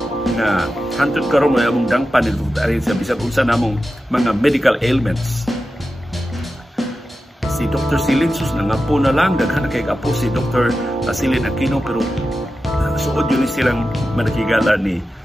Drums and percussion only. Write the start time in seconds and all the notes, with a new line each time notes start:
0.26 snare, closed hi-hat
0.47 closed hi-hat
0.59 closed hi-hat
0.91 closed hi-hat
1.22 closed hi-hat
1.57 snare, closed hi-hat
1.88 closed hi-hat
2.22 closed hi-hat
2.55 closed hi-hat
2.87 snare, closed hi-hat
3.08 closed hi-hat
3.20 closed hi-hat
3.52 closed hi-hat
3.83 closed hi-hat
4.17 snare, closed hi-hat
4.48 closed hi-hat
4.83 closed hi-hat
5.16 closed hi-hat
5.48 snare, closed hi-hat
5.80 closed hi-hat
6.13 closed hi-hat
6.32 snare
6.44 closed hi-hat
6.78 snare, closed hi-hat
7.09 closed hi-hat
7.43 kick, closed hi-hat
7.77 closed hi-hat
8.09 snare, closed hi-hat
8.29 closed hi-hat
8.40 kick, closed hi-hat
8.73 kick, closed hi-hat
9.05 kick, closed hi-hat
9.39 snare, closed hi-hat
9.57 kick
9.70 closed hi-hat
10.05 closed hi-hat
10.36 kick, closed hi-hat
10.69 snare, closed hi-hat
11.02 closed hi-hat
11.34 kick, closed hi-hat
11.65 kick, closed hi-hat
12.00 snare, closed hi-hat
12.18 kick
12.31 closed hi-hat
12.65 kick, closed hi-hat
12.99 closed hi-hat
13.30 snare, closed hi-hat
13.62 kick, closed hi-hat
13.95 kick, closed hi-hat
14.26 kick, closed hi-hat
14.61 snare, closed hi-hat